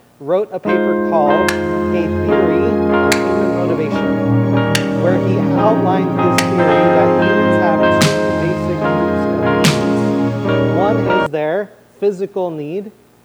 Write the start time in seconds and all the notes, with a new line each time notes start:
0.65 F2 D#3 G#3 D#4 F4
0.69 C5
1.26 G#3 D#4 F4
1.30 C5
1.49 finger snap
2.28 A#2 G#3 C#4 F4 A#4
2.89 G#3 C#4 F4
2.94 A#4
3.12 finger snap
3.73 D#3 G3
3.92 G3 C#4 D#4
3.96 A#4
4.53 G3 C#4 D#4
4.57 A#4
4.75 finger snap
5.55 G#2 F3 C4 D#4 G#4
6.17 F3 C4 D#4 G#4
6.38 finger snap
6.58 F3 C4 D#4 C5
6.68 F3 C4 D#4
6.72 G#4
7.18 F2 D#3 G#3 D#4 F4 C5
7.79 G#3 D#4 F4
7.83 C5
8.02 finger snap, snare
8.81 A#2 G#3 C#4 F4 A#4
9.43 G#3 C#4 F4 A#4
9.65 finger snap, snare
10.26 A#2 D#3 G3
10.45 G3 C#4 D#4
10.49 A#4
11.06 G3 C#4 D#4
11.10 A#4